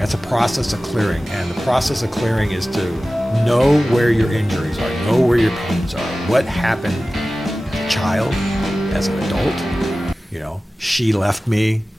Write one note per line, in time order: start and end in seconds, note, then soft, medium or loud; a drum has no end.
0.00 0.11 F4 medium
0.00 kick medium
0.09 0.20 A#1 medium
0.09 0.65 G3 medium
0.09 0.65 G4 medium
0.09 kick medium
0.09 open hi-hat medium
0.22 0.33 A#1 medium
0.38 0.49 A#1 medium
0.38 snare loud
0.38 open hi-hat medium
0.52 0.63 A#1 medium
0.61 kick medium
0.68 0.79 A#1 medium
0.68 1.10 G3 medium
0.68 1.10 G4 medium
0.68 kick medium
0.68 open hi-hat medium
0.82 0.93 A#1 medium
0.97 1.08 A#1 loud
0.97 snare loud
0.97 open hi-hat medium
1.12 1.23 F1 medium
1.12 kick medium
1.26 1.48 F1 medium
1.26 1.42 F4 medium
1.26 1.41 F5 medium
1.26 crash loud
1.43 1.83 G3 medium
1.43 1.84 G4 loud
1.56 1.67 F1 medium
1.56 snare loud
1.56 open hi-hat medium
1.70 1.81 F1 medium
1.78 kick medium
1.85 2.07 F1 medium
1.85 2.13 A3 medium
1.85 2.13 A4 medium
1.85 kick medium
1.85 open hi-hat medium
2.14 2.26 F1 medium
2.14 2.42 A3 medium
2.14 2.45 A4 medium
2.14 snare loud
2.14 open hi-hat medium
2.29 2.40 F1 medium
2.37 kick medium
2.45 2.56 C2 medium
2.45 2.59 G3 medium
2.45 2.59 G4 medium
2.45 kick medium
2.45 open hi-hat medium
2.59 2.70 C2 medium
2.59 3.01 G3 medium
2.59 3.04 G4 medium
2.74 2.85 C2 medium
2.74 snare loud
2.74 open hi-hat medium
2.88 2.99 C2 medium
2.96 kick medium
3.03 3.14 C2 medium
3.03 3.45 E4 medium
3.03 3.45 E5 medium
3.03 kick medium
3.03 open hi-hat medium
3.17 3.28 C2 medium
3.32 3.54 C2 medium
3.32 snare medium
3.49 snare medium
3.61 3.84 G1 loud
3.61 3.89 G2 medium
3.61 3.90 D3 medium
3.61 3.91 G3 loud
3.61 3.77 G3 medium
3.61 3.77 G4 loud
3.61 kick loud
3.61 crash loud
3.78 4.18 A#3 medium
3.78 4.21 A#4 loud
3.90 4.01 G1 medium
3.90 4.04 G2 medium
3.90 4.04 D3 medium
3.90 snare loud
3.90 open hi-hat medium
4.06 4.17 G1 medium
4.14 kick medium
4.20 4.42 G1 medium
4.20 4.34 G2 medium
4.20 4.34 D3 medium
4.20 4.35 A#3 medium
4.20 4.35 A#4 medium
4.20 kick medium
4.20 open hi-hat medium
4.35 4.49 C4 medium
4.35 4.51 C5 medium
4.48 4.60 G1 medium
4.48 4.63 G2 medium
4.48 4.63 D3 medium
4.48 4.63 A#3 medium
4.48 4.63 A#4 medium
4.48 snare loud
4.48 open hi-hat medium
4.64 4.80 G1 medium
4.64 4.92 A#3 medium
4.64 4.95 A#4 loud
4.72 kick medium
4.79 4.91 A#1 medium
4.79 5.07 A#2 loud
4.79 5.08 F3 medium
4.79 5.09 A#3 loud
4.79 kick medium
4.79 open hi-hat medium
4.94 5.05 A#1 medium
4.94 5.09 G3 medium
4.94 5.09 G4 loud
5.09 5.20 A#1 medium
5.09 5.22 A#2 medium
5.09 5.22 F3 medium
5.09 5.79 F4 medium
5.09 5.79 F5 medium
5.09 snare loud
5.09 open hi-hat soft
5.24 5.35 A#1 medium
5.31 kick medium
5.38 5.50 A#1 medium
5.38 5.67 A#2 medium
5.38 5.68 F3 loud
5.38 5.68 A#3 loud
5.38 kick medium
5.38 open hi-hat medium
5.54 5.64 A#1 medium
5.68 5.79 A#1 medium
5.68 5.81 A#2 medium
5.68 5.82 F3 medium
5.68 snare loud
5.68 open hi-hat medium
5.83 5.94 F1 medium
5.83 kick medium
5.97 6.19 F1 medium
5.97 6.25 F2 medium
5.97 6.25 C3 loud
5.97 6.26 F3 loud
5.97 6.11 D#4 medium
5.97 6.12 D#5 medium
5.97 crash loud
6.12 6.56 F4 medium
6.12 6.54 F5 medium
6.26 6.37 F1 loud
6.26 6.39 F2 medium
6.26 6.40 C3 medium
6.26 snare loud
6.26 open hi-hat medium
6.40 6.51 F1 medium
6.49 kick medium
6.56 6.78 F1 medium
6.56 6.69 F2 medium
6.56 6.69 C3 medium
6.56 6.98 G3 medium
6.56 6.99 G4 medium
6.56 kick loud
6.56 open hi-hat medium
6.85 6.96 F1 loud
6.85 6.99 F2 medium
6.85 6.99 C3 medium
6.85 snare loud
6.85 open hi-hat medium
6.99 7.10 F1 medium
6.99 7.13 F4 medium
6.99 7.13 F5 medium
7.08 kick medium
7.14 7.26 D2 loud
7.14 7.43 D3 medium
7.14 7.43 A3 loud
7.14 7.44 D4 loud
7.14 7.99 F4 medium
7.14 7.99 F5 medium
7.14 kick medium
7.14 open hi-hat medium
7.28 7.39 D2 medium
7.43 7.54 D2 medium
7.43 7.58 D3 medium
7.43 7.58 A3 medium
7.43 snare loud
7.43 open hi-hat medium
7.58 7.69 D2 medium
7.66 kick medium
7.73 7.84 D2 medium
7.73 8.02 D3 loud
7.73 8.02 A3 medium
7.73 8.03 D4 medium
7.73 kick medium
7.73 open hi-hat soft
7.88 7.99 D2 medium
8.02 8.24 D2 medium
8.02 8.16 D3 medium
8.02 8.16 A3 medium
8.02 snare medium
8.18 8.31 F4 medium
8.18 8.31 F5 medium
8.18 snare medium
8.31 8.41 G1 medium
8.31 9.33 G2 loud
8.31 9.34 D3 loud
8.31 8.60 G3 medium
8.31 9.35 G3 loud
8.31 8.58 G4 medium
8.31 kick loud
8.31 crash loud
8.31 crash medium
8.48 8.56 G1 medium
8.54 kick medium
8.60 8.70 G1 loud
8.60 8.88 G3 medium
8.60 8.91 G4 loud
8.60 snare loud
8.60 crash medium
8.76 8.85 G1 medium
8.88 9.00 G1 loud
8.88 9.17 A#3 medium
8.88 9.17 A#4 loud
8.88 kick loud
8.88 crash medium
9.05 9.14 G1 loud
9.18 9.30 G1 loud
9.18 9.47 C4 medium
9.18 9.47 C5 loud
9.18 snare loud
9.18 crash medium
9.34 9.44 F1 loud
9.34 10.13 F2 medium
9.34 10.13 C3 loud
9.34 10.13 F3 medium
9.34 kick loud
9.48 9.59 F1 medium
9.48 9.63 A3 medium
9.48 9.63 A4 loud
9.48 crash medium
9.62 9.73 F1 medium
9.62 9.91 G3 medium
9.62 9.90 G4 loud
9.72 kick medium
9.79 9.88 F1 loud
9.79 snare loud
9.79 crash medium
9.90 10.02 F1 medium
9.90 10.04 F4 loud
9.90 10.06 F5 medium
10.05 10.13 F1 medium
10.05 10.13 F4 medium
10.05 10.13 F5 medium
10.05 kick loud
10.05 crash medium